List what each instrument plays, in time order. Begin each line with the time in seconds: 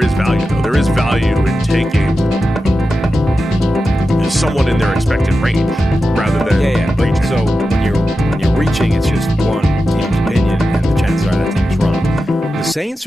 Already playing: clean electric guitar G3
0.01 fingered electric bass G1, clean electric guitar E3 C4 G4, muted clean electric guitar stroke, kick, snare, closed hi-hat, high conga, claves, shekere
0.15 clean electric guitar F#3, closed hi-hat, shekere
0.25 fingered electric bass A1, clean electric guitar E3, transistor combo organ C4 E4 G4 B4, closed hi-hat, high conga, shekere
0.38 clean electric guitar A3 G4, high conga, claves, shekere
0.49 fingered electric bass A1, clean electric guitar D3 C4 G4, muted clean electric guitar stroke, closed hi-hat, low conga, shekere
0.64 snare, closed hi-hat
0.73 fingered electric bass A1, clean electric guitar G3, transistor combo organ C4 E4 G4 B4, kick, closed hi-hat, low conga, claves, shekere
0.86 clean electric guitar D3 A3 C4 G4, closed hi-hat, high conga
0.98 clean electric guitar A3 C4 G4, snare, closed hi-hat, shekere
1.11 fingered electric bass A1, clean electric guitar E3, snare, closed hi-hat, high conga, low conga, claves, shekere
1.21 transistor combo organ C4 E4 G4 B4, kick, closed hi-hat, shekere
1.35 fingered electric bass A1, clean electric guitar D3 A3 C4 G4, kick, closed hi-hat
1.46 clean electric guitar C3 A3 C4 G4, open hi-hat, high conga, claves, shekere
1.59 fingered electric bass A1, shekere
1.68 clean electric guitar E3, transistor combo organ C4 E4 G4 B4, closed hi-hat, shekere
1.83 clean electric guitar A3 C4, muted clean electric guitar stroke, closed hi-hat
1.94 fingered electric bass G1, clean electric guitar D3 E3 A3 C4 G4, kick, closed hi-hat, high conga, claves, shekere
2.08 clean electric guitar E3, snare, shekere
2.17 fingered electric bass A1, transistor combo organ C4 E4 G4 B4, closed hi-hat, high conga, shekere
2.31 clean electric guitar G3 A3 C4 G4, closed hi-hat, claves, shekere
2.41 fingered electric bass A1, clean electric guitar E3 A3 C4 G4, closed hi-hat, low conga, shekere
2.55 muted clean electric guitar stroke, snare, high conga
2.65 fingered electric bass A1, clean electric guitar F#3, transistor combo organ C4 E4 G4 B4, kick, closed hi-hat, low conga, claves, shekere
2.79 clean electric guitar A3 C4 G4, closed hi-hat
2.90 clean electric guitar E3 A3 C4 G4, snare, closed hi-hat, shekere
3.03 fingered electric bass A1, snare, high conga, low conga, claves, shekere
3.13 clean electric guitar D3, transistor combo organ C4 E4 G4 B4, kick, closed hi-hat, shekere
3.27 fingered electric bass A1, clean electric guitar A3 C4 G4, kick
3.37 clean electric guitar E3 A3 C4 G4, open hi-hat, high conga, claves, shekere
3.51 fingered electric bass A1, clean electric guitar F#3, shekere
3.60 transistor combo organ C4 E4 G4 B4, closed hi-hat, high conga, shekere
3.75 clean electric guitar G3 A3 C4 G4, closed hi-hat
3.85 fingered electric bass G1, clean electric guitar E3 A3 C4 G4, kick, snare, closed hi-hat, high conga, claves, shekere
3.98 clean electric guitar F#3, closed hi-hat, shekere
4.08 fingered electric bass A1, clean electric guitar E3, transistor combo organ C4 E4 G4 B4, closed hi-hat, high conga, shekere
4.23 clean electric guitar A3 C4 G4, high conga, claves, shekere
4.33 fingered electric bass A1, clean electric guitar D3 E3 A3 C4 G4, closed hi-hat, low conga, shekere
4.47 snare, closed hi-hat, high conga
4.57 fingered electric bass A1, transistor combo organ C4 E4 G4 B4, muted clean electric guitar stroke, kick, closed hi-hat, low conga, claves, shekere
4.71 clean electric guitar D3 A3 C4 G4, closed hi-hat, high conga
4.82 clean electric guitar E3 A3 C4 G4, snare, closed hi-hat, shekere
4.95 fingered electric bass A1, clean electric guitar E3, snare, closed hi-hat, high conga, low conga, claves, shekere
5.06 transistor combo organ C4 E4 G4 B4, kick, closed hi-hat, shekere
5.19 fingered electric bass A1, clean electric guitar A3 C4 G4, muted clean electric guitar stroke, kick, closed hi-hat
5.30 clean electric guitar C3 E3 A3 C4 G4, kick, open hi-hat, high conga, claves, shekere
5.42 fingered electric bass A1, shekere
5.54 clean electric guitar E3, transistor combo organ C4 E4 G4 B4, closed hi-hat, high conga, shekere
5.68 clean electric guitar A3 C4 G4, closed hi-hat, high conga
5.78 fingered electric bass G1, clean electric guitar E3 A3 G4, kick, snare, closed hi-hat, high conga, claves, shekere
5.92 clean electric guitar E3, low conga, shekere
6.01 fingered electric bass A1, transistor combo organ C4 E4 G4 B4 A5, closed hi-hat, low conga, shekere
6.15 clean electric guitar G3 A3 C4 G4, closed hi-hat, low conga, claves, shekere
6.26 fingered electric bass A1, clean electric guitar E3 A3 C4 G4, transistor combo organ D5, open hi-hat, low conga, shekere
6.40 clean electric guitar A3, snare, low conga
6.50 fingered electric bass A1, clean electric guitar F#3, transistor combo organ C4 E4 G4 B4, kick, closed hi-hat, low conga, claves, shekere
6.64 clean electric guitar C4 G4, muted clean electric guitar stroke, closed hi-hat, high conga
6.74 clean electric guitar E3 A3 C4 G4, snare, closed hi-hat, shekere
6.87 fingered electric bass A1, snare, high conga, low conga, claves, shekere
6.98 clean electric guitar D3, transistor combo organ C4 E4 G4 B4, kick, closed hi-hat, shekere
7.12 fingered electric bass A1, clean electric guitar A3 C4 G4, kick
7.22 clean electric guitar C3 E3 A3 C4 G4, open hi-hat, high conga, claves, shekere
7.34 fingered electric bass A1, clean electric guitar F#3, shekere
7.46 transistor combo organ C4 E4 G4 B4, snare, closed hi-hat, high conga, shekere
7.60 clean electric guitar G3 A3 C4 G4, snare, closed hi-hat
7.70 fingered electric bass G1, clean electric guitar E3 A3 C4 G4, kick, closed hi-hat, high conga, claves, shekere
7.84 clean electric guitar F#3, snare, closed hi-hat, shekere
7.93 fingered electric bass A1, clean electric guitar E3, transistor combo organ C4 E4 G4 B4, closed hi-hat, high conga, shekere
8.07 clean electric guitar A3 C4 G4, claves, shekere
8.17 fingered electric bass A1, clean electric guitar D3 E3 A3 C4 G4, closed hi-hat, low conga, shekere
8.32 snare, closed hi-hat
8.42 fingered electric bass A1, clean electric guitar E3, transistor combo organ C4 E4 G4 B4, kick, closed hi-hat, low conga, claves, shekere
8.55 clean electric guitar D3 A3 C4 G4, closed hi-hat, high conga
8.66 clean electric guitar E3 A3 C4 G4, snare, closed hi-hat, shekere
8.80 fingered electric bass A1, clean electric guitar E3, snare, closed hi-hat, high conga, claves, shekere
8.90 transistor combo organ C4 E4 G4 B4, kick, closed hi-hat, shekere
9.04 fingered electric bass A1, clean electric guitar D3 A3 C4 G4, kick, closed hi-hat
9.14 clean electric guitar C3 E3 A3 G4, muted clean electric guitar stroke, open hi-hat, high conga, claves, shekere
9.28 fingered electric bass A1, shekere
9.38 clean electric guitar E3, transistor combo organ C4 E4 G4 B4, snare, closed hi-hat, high conga, shekere
9.52 clean electric guitar C4, closed hi-hat
9.62 fingered electric bass G1, clean electric guitar D3 E3 A3 C4 G4, kick, closed hi-hat, high conga, claves, shekere
9.77 clean electric guitar E3, shekere
9.86 fingered electric bass A1, transistor combo organ C4 E4 G4 B4, closed hi-hat, high conga, shekere
9.99 clean electric guitar G3 A3 C4, closed hi-hat, high conga, claves, shekere
10.10 fingered electric bass A1, clean electric guitar E3 A3 C4 G4, closed hi-hat, low conga, shekere
10.26 clean electric guitar A3, snare, high conga
10.35 fingered electric bass A1, clean electric guitar F#3, transistor combo organ C4 E4 G4 B4, kick, closed hi-hat, low conga, claves, shekere
10.48 clean electric guitar A3 G4, closed hi-hat, high conga
10.59 clean electric guitar E3 A3 C4 G4, snare, closed hi-hat, shekere
10.72 fingered electric bass A1, snare, high conga, low conga, claves, shekere
10.83 clean electric guitar D3, transistor combo organ C4 E4 G4 B4, kick, closed hi-hat, shekere
10.96 fingered electric bass A1, clean electric guitar A3 C4 G4, kick
11.07 clean electric guitar E3 A3 C4 G4, open hi-hat, high conga, claves, shekere
11.21 fingered electric bass A1, clean electric guitar F#3, shekere
11.31 transistor combo organ C4 E4 G4 B4, snare, closed hi-hat, high conga, shekere
11.44 clean electric guitar G3 A3 C4 G4, closed hi-hat
11.55 fingered electric bass G1, clean electric guitar A3 C4 G4, kick, snare, closed hi-hat, high conga, claves, shekere
11.70 clean electric guitar F#3, closed hi-hat, shekere
11.79 fingered electric bass A1, clean electric guitar E3, transistor combo organ C4 E4 G4 B4, closed hi-hat, high conga, shekere
11.93 clean electric guitar A3 C4 G4, high conga, claves, shekere
12.02 fingered electric bass A1, clean electric guitar D3 E3 A3 C4, muted clean electric guitar stroke, closed hi-hat, low conga, shekere
12.17 snare, closed hi-hat, high conga
12.28 clean electric guitar E3, transistor combo organ C4 E4 G4 B4
12.42 clean electric guitar D3 A3 G4
12.53 clean electric guitar E3 A3 C4 G4
12.66 clean electric guitar E3